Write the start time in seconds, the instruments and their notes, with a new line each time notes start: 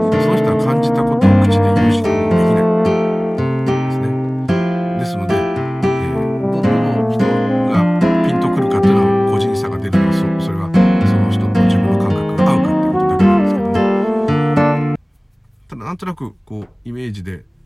Already playing: trombone A3
0.12 nylon-string guitar C3 D#3 D4
0.68 trombone A#3
1.21 nylon-string guitar G2 D#3 A#3 D4, trombone C4
1.48 trombone A#3
1.76 nylon-string guitar D#3 A#3 D4
2.03 trombone A3, nylon-string guitar A3 D#4 G4
2.31 nylon-string guitar F3
2.85 nylon-string guitar A3 D#4 G4
3.38 nylon-string guitar C3
3.66 nylon-string guitar A3 D#4 G4
4.48 nylon-string guitar F3 A3 E4 G4
5.29 nylon-string guitar A3 E4 G4
5.56 nylon-string guitar C3
5.82 nylon-string guitar A3 E4 G4
6.14 trombone A3
6.40 trombone G3
6.63 nylon-string guitar A#2 G#3 C4 D4
6.68 trombone G#3
6.94 trombone A3
7.19 nylon-string guitar G#3 C4 D4, trombone A#3
7.49 trombone C4
7.74 nylon-string guitar F3, trombone D4
8.01 nylon-string guitar G#3 C4 D4, trombone E4
8.30 trombone F4
8.57 trombone G4
8.83 nylon-string guitar A2 G3 C4 E4
9.93 nylon-string guitar E3 G3 C4 E4
10.74 nylon-string guitar F#3 A#3 C4
11.01 nylon-string guitar G#2
11.55 nylon-string guitar F#3 A#3 C4
11.85 trombone G3
12.10 nylon-string guitar D#3, trombone G#3
12.38 nylon-string guitar F#3 A#3 C4, trombone C4
12.67 trombone D#4
12.94 trombone F#4
13.19 nylon-string guitar G3 A#3 F4 A4, trombone F4
13.41 trombone D4
13.59 trombone A#3
13.74 trombone G3, nylon-string guitar A#3 F4 A4
14.03 trombone A3
14.28 nylon-string guitar D3, trombone A#3
14.56 nylon-string guitar A#3 F4 A4, trombone D4